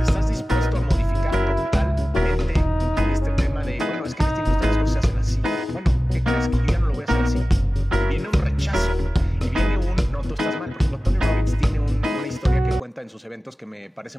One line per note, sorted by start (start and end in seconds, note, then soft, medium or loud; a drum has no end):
0.00 0.45 D#4 medium
0.08 0.32 G#1 medium
0.08 kick loud
0.08 cross-stick loud
0.08 closed hi-hat medium
0.33 0.41 B2 medium
0.33 0.41 F#3 medium
0.33 closed hi-hat soft
0.49 0.89 A#1 medium
0.49 0.67 F#3 medium
0.49 0.61 A#3 medium
0.49 0.68 B3 medium
0.49 0.61 B3 medium
0.49 0.74 D#4 medium
0.49 0.68 D#4 medium
0.49 0.61 D#4 medium
0.49 0.74 A#4 medium
0.49 0.68 A#4 medium
0.49 0.74 B4 medium
0.49 closed hi-hat medium
0.75 0.82 B2 medium
0.75 0.82 F#3 medium
0.75 closed hi-hat soft
0.90 1.29 F#1 medium
0.90 2.10 E4 loud
0.90 kick loud
0.90 closed hi-hat medium
1.15 1.23 F#2 medium
1.15 1.23 C#3 medium
1.15 closed hi-hat soft
1.31 1.56 F#1 medium
1.31 1.43 F#3 medium
1.31 1.50 F#3 medium
1.31 1.43 A#3 medium
1.31 1.51 C#4 medium
1.31 1.56 E4 loud
1.31 1.43 E4 medium
1.31 1.51 E4 medium
1.31 1.56 F#4 medium
1.31 1.56 A#4 medium
1.31 1.51 A#4 medium
1.31 closed hi-hat medium
1.57 1.65 F#2 medium
1.57 1.65 C#3 medium
1.57 closed hi-hat soft
1.73 2.12 C#2 medium
1.73 kick loud
1.73 cross-stick loud
1.73 closed hi-hat loud
1.97 2.06 F#2 medium
1.97 2.06 C#3 medium
1.97 closed hi-hat medium
2.14 2.54 D#1 medium
2.14 2.26 F#3 medium
2.14 2.33 F#3 medium
2.14 2.26 A#3 medium
2.14 2.33 C#4 medium
2.14 2.38 E4 medium
2.14 2.26 E4 medium
2.14 2.33 E4 medium
2.14 2.39 F#4 medium
2.14 2.39 A#4 loud
2.14 2.33 A#4 medium
2.14 open hi-hat medium
2.39 2.47 F#2 medium
2.39 2.47 C#3 medium
2.39 muted clean electric guitar stroke soft
2.39 cross-stick medium
2.55 2.94 E1 loud
2.55 3.17 D#4 loud
2.55 kick loud
2.55 closed hi-hat medium
2.80 2.88 E2 medium
2.80 2.88 B2 medium
2.80 closed hi-hat medium
2.96 3.76 F#1 medium
2.96 3.08 E3 medium
2.96 3.08 G#3 medium
2.96 3.15 B3 medium
2.96 3.21 D#4 medium
2.96 3.15 D#4 medium
2.96 3.09 D#4 medium
2.96 3.21 E4 medium
2.96 3.21 G#4 medium
2.96 3.15 G#4 medium
2.96 3.15 B4 medium
2.96 closed hi-hat medium
3.21 3.76 C#4 medium
3.38 kick loud
3.38 cross-stick loud
3.38 closed hi-hat medium
3.63 3.71 E2 medium
3.63 3.71 B2 medium
3.63 closed hi-hat soft
3.79 3.91 E3 medium
3.79 3.91 G#3 medium
3.79 3.98 B3 medium
3.79 4.03 D#4 medium
3.79 3.98 D#4 medium
3.79 3.91 D#4 medium
3.79 4.03 E4 medium
3.79 4.04 G#4 medium
3.79 3.98 G#4 medium
3.79 3.98 B4 medium
3.79 closed hi-hat medium
4.05 4.12 E2 medium
4.05 4.12 B2 medium
4.05 closed hi-hat soft
4.19 4.99 D#4 loud
4.19 kick loud
4.19 closed hi-hat loud
4.45 4.62 F#1 medium
4.45 4.53 E2 medium
4.45 4.53 B2 medium
4.45 closed hi-hat medium
4.61 5.01 G#1 medium
4.61 4.73 E3 medium
4.61 4.73 G#3 medium
4.61 4.80 B3 medium
4.61 4.86 D#4 loud
4.61 4.73 D#4 medium
4.61 4.80 D#4 medium
4.61 4.86 E4 medium
4.61 4.86 G#4 loud
4.61 4.80 G#4 medium
4.61 4.81 B4 medium
4.61 closed hi-hat medium
4.86 4.94 E2 medium
4.86 4.94 B2 medium
4.86 closed hi-hat soft
5.03 5.42 G#1 loud
5.03 kick loud
5.03 cross-stick loud
5.03 closed hi-hat medium
5.27 5.35 E2 medium
5.27 5.35 B2 medium
5.27 closed hi-hat medium
5.43 5.55 E3 medium
5.43 5.55 G#3 medium
5.43 5.62 B3 medium
5.43 5.55 D#4 medium
5.43 5.69 D#4 medium
5.43 5.62 D#4 medium
5.43 5.69 E4 medium
5.43 5.63 G#4 medium
5.43 5.69 G#4 loud
5.43 5.63 B4 medium
5.43 open hi-hat medium
5.68 5.76 E2 medium
5.68 5.76 B2 medium
5.68 muted clean electric guitar stroke soft
5.68 closed hi-hat soft
5.86 6.48 B1 loud
5.86 kick loud
5.86 closed hi-hat medium
6.10 6.17 B2 medium
6.10 6.17 F#3 medium
6.10 closed hi-hat medium
6.25 6.37 A#3 medium
6.25 6.44 A#3 medium
6.25 6.37 B3 medium
6.25 6.51 B3 medium
6.25 6.37 D#4 medium
6.25 6.51 D#4 medium
6.25 6.45 D#4 medium
6.25 6.45 F#4 medium
6.25 6.51 A#4 loud
6.25 6.45 A#4 medium
6.25 closed hi-hat medium
6.52 6.68 A#1 medium
6.52 closed hi-hat soft
6.68 6.92 G#1 medium
6.68 kick loud
6.68 cross-stick loud
6.68 closed hi-hat medium
6.93 7.00 B2 medium
6.93 7.00 F#3 medium
6.93 closed hi-hat soft
7.08 7.48 A#1 medium
7.08 7.26 A#3 loud
7.08 7.20 A#3 medium
7.08 7.20 B3 medium
7.08 7.33 B3 medium
7.08 7.20 D#4 medium
7.08 7.27 D#4 medium
7.08 7.33 D#4 medium
7.08 7.27 F#4 loud
7.08 7.27 A#4 loud
7.08 7.34 A#4 medium
7.08 closed hi-hat medium
7.35 7.42 B2 medium
7.35 7.42 F#3 medium
7.35 closed hi-hat soft
7.51 7.89 F#1 loud
7.51 kick loud
7.51 closed hi-hat loud
7.75 7.83 F#2 medium
7.75 7.83 C#3 medium
7.75 closed hi-hat soft
7.91 8.16 F#1 medium
7.91 8.09 F#3 medium
7.91 8.03 F#3 medium
7.91 8.03 A#3 medium
7.91 8.09 C#4 medium
7.91 8.16 E4 loud
7.91 8.03 E4 medium
7.91 8.10 E4 medium
7.91 8.16 F#4 medium
7.91 8.10 A#4 medium
7.91 8.16 A#4 medium
7.91 closed hi-hat medium
8.16 8.24 F#2 medium
8.16 8.24 C#3 medium
8.16 closed hi-hat soft
8.33 8.72 C#2 medium
8.33 kick loud
8.33 cross-stick loud
8.33 closed hi-hat medium
8.58 8.65 F#2 medium
8.58 8.65 C#3 medium
8.58 closed hi-hat medium
8.73 9.13 D#1 medium
8.73 8.91 F#3 medium
8.73 8.85 F#3 medium
8.73 8.85 A#3 medium
8.73 8.91 C#4 medium
8.73 8.98 E4 loud
8.73 8.92 E4 medium
8.73 8.85 E4 medium
8.73 8.98 F#4 medium
8.73 8.92 A#4 medium
8.73 8.99 A#4 medium
8.73 open hi-hat medium
8.99 9.06 F#2 medium
8.99 9.07 C#3 medium
8.99 muted clean electric guitar stroke soft
8.99 closed hi-hat soft
9.16 9.54 E1 loud
9.16 kick loud
9.16 closed hi-hat medium
9.41 9.48 E2 medium
9.41 9.48 B2 soft
9.41 cross-stick medium
9.41 closed hi-hat medium
9.55 10.36 F#1 medium
9.55 9.68 E3 medium
9.55 9.68 G#3 medium
9.55 9.73 B3 medium
9.55 9.80 D#4 medium
9.55 9.74 D#4 medium
9.55 9.68 D#4 medium
9.55 9.80 E4 medium
9.55 9.74 G#4 loud
9.55 9.81 G#4 loud
9.55 9.74 B4 loud
9.55 closed hi-hat medium
9.82 closed hi-hat soft
9.98 kick loud
9.98 cross-stick loud
9.98 closed hi-hat medium
10.23 10.31 E2 medium
10.23 10.31 B2 medium
10.23 closed hi-hat soft
10.39 10.50 E3 medium
10.39 10.50 G#3 medium
10.39 10.57 B3 medium
10.39 10.63 D#4 medium
10.39 10.57 D#4 medium
10.39 10.51 D#4 medium
10.39 10.63 E4 medium
10.39 10.57 G#4 medium
10.39 10.64 G#4 medium
10.39 10.57 B4 medium
10.39 closed hi-hat medium
10.66 10.72 E2 medium
10.66 10.72 B2 medium
10.80 kick medium
10.80 closed hi-hat medium
11.05 11.21 F#1 medium
11.05 11.13 E2 medium
11.05 11.13 B2 medium
11.05 closed hi-hat medium
11.21 11.60 G#1 medium
11.21 11.33 E3 medium
11.21 11.33 G#3 medium
11.21 11.39 B3 medium
11.21 11.39 D#4 medium
11.21 11.46 D#4 medium
11.21 11.33 D#4 medium
11.21 11.46 E4 medium
11.21 11.39 G#4 medium
11.21 11.46 G#4 loud
11.21 11.39 B4 medium
11.21 closed hi-hat medium
11.47 11.54 E2 medium
11.47 11.54 B2 medium
11.47 closed hi-hat soft
11.63 12.01 G#1 loud
11.63 kick loud
11.63 cross-stick loud
11.63 closed hi-hat medium
11.88 11.95 E2 medium
11.88 11.95 B2 medium
11.88 closed hi-hat medium
12.03 12.16 E3 medium
12.03 12.16 G#3 medium
12.03 12.21 B3 medium
12.03 12.21 D#4 medium
12.03 12.28 D#4 medium
12.03 12.16 D#4 medium
12.03 12.28 E4 medium
12.03 12.22 G#4 medium
12.03 12.29 G#4 loud
12.03 12.22 B4 medium
12.03 open hi-hat medium
12.29 12.37 E2 medium
12.29 12.37 B2 soft
12.29 muted clean electric guitar stroke soft
12.45 12.80 B1 loud
12.45 12.80 F#4 loud
12.45 kick loud
12.45 closed hi-hat medium
12.70 12.77 B2 medium
12.70 12.78 F#3 medium
12.70 cross-stick medium
12.70 closed hi-hat medium